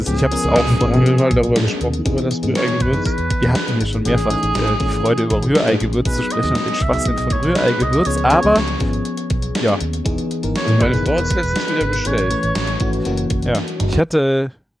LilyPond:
<<
  \new Staff \with { instrumentName = "Oboe" } { \time 4/4 \key cis \dorian \tempo 4 = 120 gis'2. r4 | r4 cis''8 b'8 b'4. r8 | gis'2. r4 | b'8 dis''4 e''8 dis''8 cis''8 b'8 dis''8 |
cis''8 cis''4 r2 r8 | r4 cis''8 b'8 b'2 | cis''2 r2 | }
  \new Staff \with { instrumentName = "FM electric piano" } { \time 4/4 \key cis \dorian <eis b cis' gis'>16 r16 <eis b cis' ais'>8 r8 <eis b cis' gis'>4~ <eis b cis' gis'>16 r4 r16 | <e b dis' gis'>8 r16 <e b dis' gis'>8 r8 <e b dis' gis'>4~ <e b dis' gis'>16 r4 | <e a cis' gis'>16 r16 <e a cis' dis'>8 r8 <e a cis' gis'>4~ <e a cis' gis'>16 r4 r16 | <fis b dis' gis'>8 r16 <fis b dis' gis'>8 r8 <fis b dis' gis'>4~ <fis b dis' gis'>16 r4 |
<eis b cis' gis'>16 r16 <eis b cis' gis'>8 r8 <eis b cis' gis'>4~ <eis b cis' gis'>16 r4 r16 | <e b dis' gis'>8 r16 <e b dis' ais'>8 r8 <e b dis' gis'>4~ <e b dis' gis'>16 r4 | <e a cis' gis'>16 r16 <e a cis' b'>8 r8 <e a cis' fis'>8 <e ais cis' fis'>4. r8 | }
  \new Staff \with { instrumentName = "Fingered electric bass" } { \clef bass \time 4/4 \key cis \dorian cis,8. cis,16 cis,8 gis,,8 r8 b,,8 r8 dis,8 | e,16 r8 gis,16 r8 fis,8 r16 e,16 r16 e,16 r8 gis,,8 | a,,8. a,,16 a,,8 gis,,8 r8 a,,8 r8 ais,,8 | b,,16 r8 dis,16 r8 cis,8 r16 b,,16 r16 b,,16 r8 c,8 |
cis,8. cis,16 cis,8 gis,,8 r8 b,,8 r8 dis,8 | e,,16 r8 gis,,16 r8 fis,,8 r16 e,,16 r16 e,,16 r8 gis,,8 | a,,8. a,,16 a,,8 gis,,8 fis,,8 fis,,8 r8 g,,8 | }
  \new DrumStaff \with { instrumentName = "Drums" } \drummode { \time 4/4 hh16 hh16 hh16 hh16 <hh sn>16 hh16 <hh bd>16 hh16 hh16 hh16 <hh bd>16 hh16 <hh sn>16 hh16 hh16 hh16 | <hh bd>16 hh16 hh16 hh16 <hh sn>16 hh16 <hh bd>16 hh16 <hh bd>16 hh16 <hh bd>16 hh16 <hh sn>16 hh16 hh16 hh16 | hh16 hh16 hh16 hh16 <hh sn>16 hh16 <hh bd>16 hh16 hh16 hh16 <hh bd>16 hh16 <hh sn>16 hh16 hh16 hh16 | <hh bd>16 hh16 hh16 hh16 <hh sn>16 hh16 <hh bd>16 hh16 <hh bd>16 hh16 <hh bd>16 hh16 <hh sn>16 hh16 hh16 hh16 |
hh16 hh16 hh16 hh16 <hh sn>16 hh16 <hh bd>16 hh16 hh16 hh16 <hh bd>16 hh16 <hh sn>16 hh16 hh16 hh16 | <hh bd>16 hh16 hh16 hh16 <hh sn>16 hh16 <hh bd>16 hh16 <hh bd>16 hh16 <hh bd>16 hh16 <hh sn>16 hh16 hh16 hh16 | hh16 hh16 hh16 hh16 <hh sn>16 hh16 <hh bd>16 hh16 hh16 hh16 <hh bd>16 hh16 <hh sn>16 hh16 <hh toml>16 <hh tomfh>16 | }
>>